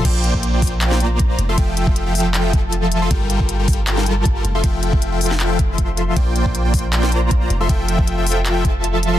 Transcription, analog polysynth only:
X:1
M:4/4
L:1/16
Q:"Swing 16ths" 1/4=157
K:F
V:1 name="Analog polysynth"
[B,Fcdg]2 [B,Fcdg]3 [B,Fcdg] [B,Fcdg]4 [B,Fcdb]4 z [F,FAec'] | [F,FAeg]2 [F,FAeg]3 [F,FAeg] [F,FAeg]4 [F,FAea]4- [F,FAea] [F,FAec'] | [G,FABg]2 [G,FABg]3 [G,FABg] [G,FABg]4 [G,FABa]4 z [F,FAec'] | [F,FAeg]2 [F,FAeg]3 [F,FAeg] [F,FAeg]4 z [F,FAec']4- [F,FAec'] |
[B,Fcdg]2 [B,Fcdg]3 [B,Fcdg] [B,Fcdg]4 [B,Fcdb]4 z [F,FAec'] | [F,FAeg]2 [F,FAeg]3 [F,FAeg] [F,FAeg]4 [F,FAea]4- [F,FAea] [F,FAec'] |]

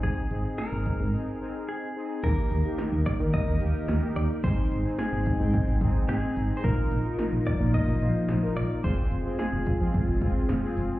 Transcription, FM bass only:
X:1
M:4/4
L:1/16
Q:1/4=109
K:Eb
V:1 name="FM bass" clef=bass
A,,, z A,,, z2 A,,, z A,, z8 | E,, z E,, z2 E,, z E, z E,, E,, z E,, z E,, z | A,,, z A,,, z2 A,,, z A,, z A,,, A,,, z A,,, z A,,, z | B,,, z B,,, z2 B,,, z B,, z B,,, B,,, z B,,, z B,,, z |
F,,, z F,,, z2 F,,, z F,, z F,,, F,,, z F,,, z F,,, z |]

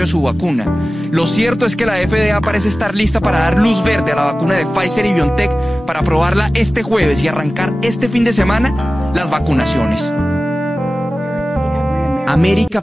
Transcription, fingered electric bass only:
X:1
M:4/4
L:1/16
Q:"Swing 16ths" 1/4=76
K:Ddor
V:1 name="Fingered electric bass" clef=bass
E,,2 z E,, z6 D,,2 E,,2 z _D,, | C,,2 z E,, z6 C,,3 z ^C,,2- | ^C,,2 z C,, z6 ^B,,,2 C,,2 z _E,, | D,,2 z F,, z6 D,,3 z E,,2 |]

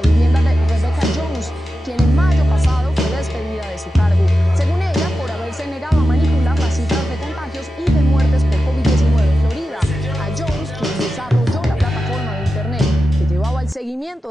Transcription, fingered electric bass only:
X:1
M:6/8
L:1/8
Q:3/8=61
K:Cdor
V:1 name="Fingered electric bass" clef=bass
E,,6 | D,,6 | F,,6 | E,,6 |
D,,3 D,,2 z | G,,,6 | G,,,2 G,,, D,,3 |]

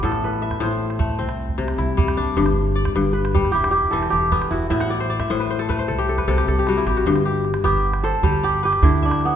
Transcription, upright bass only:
X:1
M:12/8
L:1/8
Q:3/8=102
K:G
V:1 name="Upright bass" clef=bass
A,,,3 A,,,3 C,,2 C,, C,,2 C,, | G,,,3 G,,,3 E,,,2 E,,, E,,,2 E,,, | A,,,3 A,,,3 C,,2 C,, C,,2 A,,, | G,,,3 G,,,3 G,,,3 D,,3 |]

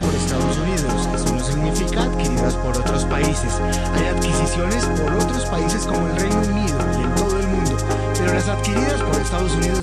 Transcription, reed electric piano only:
X:1
M:4/4
L:1/16
Q:1/4=122
K:Fm
V:1 name="Reed electric piano"
[F,CEA]3 [F,CEA] z3 [F,CEA]3 [F,CEA] z2 [F,CEA]3 | [F,CEA]3 [F,CEA] z3 [F,CEA]3 [F,CEA] z2 [F,CEA]3 | [F,CEA]3 [F,CEA] z3 [F,CEA]3 [F,CEA] z2 [F,CEA]3 | [F,CEA]3 [F,CEA] z3 [F,CEA]3 [F,CEA] z2 [CEGA]3 |
[CEGA]3 [G,CEA] z3 [CEGA]3 [G,CEA] z2 [CEGA]3 |]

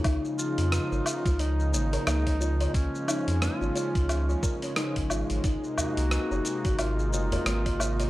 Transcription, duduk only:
X:1
M:4/4
L:1/8
Q:"Swing 16ths" 1/4=89
K:Db
V:1 name="Duduk"
z F3 E E3 | D2 F4 z2 | z G3 F F3 |]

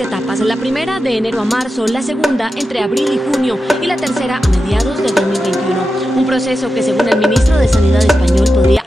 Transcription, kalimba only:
X:1
M:4/4
L:1/8
Q:"Swing 16ths" 1/4=164
K:Dblyd
V:1 name="Kalimba"
C z B, z4 C | C z B, z4 G | c2 C2 C z B, z | z3 G c2 C2 |
z8 | C z B, z4 G |]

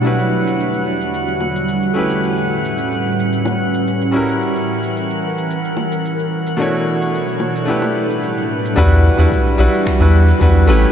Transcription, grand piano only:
X:1
M:4/4
L:1/16
Q:1/4=110
K:Edor
V:1 name="Grand piano"
[G,DEFB]12- [G,DEFB]2 [A,CEGB]2- | [A,CEGB]12- [A,CEGB]2 [G,CEF^A]2- | [G,CEF^A]16 | [B,,A,DEFc]8 [A,DEGB]8 |
[G,DEFB]3 [G,DEFB]3 [G,DEFB]3 [G,DEFB]3 [G,DEFB]2 [A,CEGB]2 |]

